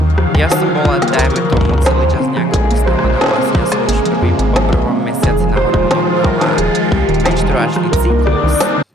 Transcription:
Already playing: analog synth bass D#2, analog synth pad C#3 D#3 F#3 F5
0.01 synth arpeggio sound D#3
0.18 synth arpeggio sound F3, cross-stick
0.35 analog synth bass D#2, synth arpeggio sound F#3, kick, cross-stick
0.50 synth arpeggio sound D#3, synth keys F#4, snare, closed hi-hat
0.68 synth arpeggio sound F3
0.83 synth keys F4, kick
1.02 synth arpeggio sound A#3, snare, closed hi-hat
1.08 synth keys C5, closed hi-hat
1.13 synth keys A#4, closed hi-hat
1.19 analog synth bass C#2, synth arpeggio sound D#3, cross-stick, closed hi-hat
1.25 closed hi-hat
1.30 closed hi-hat
1.36 synth arpeggio sound F3, closed hi-hat
1.52 analog synth bass A#1, synth arpeggio sound F#3, kick
1.57 kick
1.61 kick
1.65 kick
1.69 analog synth bass C#2, synth arpeggio sound D#3, kick
1.74 kick
1.78 kick
1.82 synth keys C5, kick
1.86 synth arpeggio sound F3, snare, closed hi-hat
2.03 analog synth bass D#2
2.20 analog synth pad C3 G#3 A#3, synth arpeggio sound C4
2.37 synth arpeggio sound F3, cross-stick
2.52 analog synth bass A#1, synth arpeggio sound G#3, synth keys G#4, kick, closed hi-hat
2.71 synth arpeggio sound A#3, closed hi-hat
2.85 synth arpeggio sound F3, synth keys C5, cross-stick
2.99 cross-stick
3.04 analog synth bass A#1, synth arpeggio sound G#3
3.10 cross-stick
3.21 snare, closed hi-hat
3.23 snare
3.26 snare
3.28 snare
3.31 snare
3.33 snare
3.36 synth arpeggio sound C4, snare
3.55 synth arpeggio sound F3, kick, cross-stick
3.72 synth arpeggio sound G#3, snare, closed hi-hat
3.80 synth keys A#4
3.87 analog synth bass G#1, synth arpeggio sound A#3, synth keys G#4, closed hi-hat
4.05 synth arpeggio sound F3, closed hi-hat
4.22 analog synth bass F2, synth arpeggio sound F4
4.39 analog synth bass G#1, synth arpeggio sound C4, closed hi-hat
4.56 synth arpeggio sound F3, snare, closed hi-hat
4.73 analog synth bass A#1, synth arpeggio sound F3, kick
4.90 synth arpeggio sound C4
5.22 analog synth bass F1, analog synth pad D#3 F3 G#3 F4, synth arpeggio sound D#3, synth keys G#4, kick, closed hi-hat
5.40 synth arpeggio sound F3
5.56 synth keys C5, cross-stick
5.74 analog synth bass F1, synth arpeggio sound G#3, kick, cross-stick
5.91 synth arpeggio sound D#3, snare, closed hi-hat
6.08 synth arpeggio sound F3
6.23 synth arpeggio sound G3, synth keys A#4, kick
6.41 synth arpeggio sound D#3, snare, closed hi-hat
6.44 snare
6.46 snare
6.49 snare
6.51 snare
6.53 snare
6.56 analog synth bass D#1, synth arpeggio sound F3, synth keys G#4, cross-stick, snare, closed hi-hat
6.75 closed hi-hat
6.90 analog synth bass C2, synth arpeggio sound G#3, synth keys G4, kick
7.09 analog synth bass D#1, synth arpeggio sound D#3, closed hi-hat
7.14 closed hi-hat
7.20 closed hi-hat
7.26 synth arpeggio sound F3, snare, closed hi-hat
7.31 closed hi-hat
7.37 closed hi-hat
7.42 analog synth bass F1, synth arpeggio sound G3
7.59 synth arpeggio sound D#3
7.76 synth arpeggio sound F3, cross-stick
7.92 analog synth bass C2, analog synth pad A#3 C4 D4 D#4, synth keys A#4, kick, closed hi-hat
8.10 synth arpeggio sound A#3
8.25 synth arpeggio sound D3, synth keys D5, cross-stick
8.44 analog synth bass C2, synth arpeggio sound D#3
8.60 synth arpeggio sound G3, snare, closed hi-hat
8.77 synth arpeggio sound D3

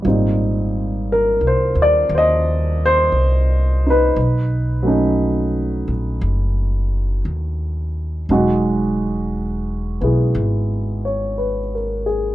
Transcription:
0.02 upright bass G#1, upright piano A#2 G3
0.07 upright piano C4 D#4
1.12 upright piano A#4
1.41 upright bass C2
1.47 upright piano C5
1.75 upright bass D#2
1.82 upright piano D5
2.09 upright bass D#2
2.15 upright piano C5 D#5
2.86 upright piano C5
3.12 upright bass C2
3.87 upright piano D#4 B4
4.16 upright bass B1
4.83 upright piano F#3 A3 C#4
4.87 upright piano D#4
5.88 upright bass A#1
6.21 upright bass F#1
7.25 upright bass D#2
8.29 upright bass E1, upright piano F#3 G#3 D#4 F#4
10.01 upright bass B1, upright piano B3 E4 G#4
10.35 upright bass G#1
11.05 upright piano C#5
11.38 upright piano B4
11.75 upright piano A#4
12.06 upright piano G#4

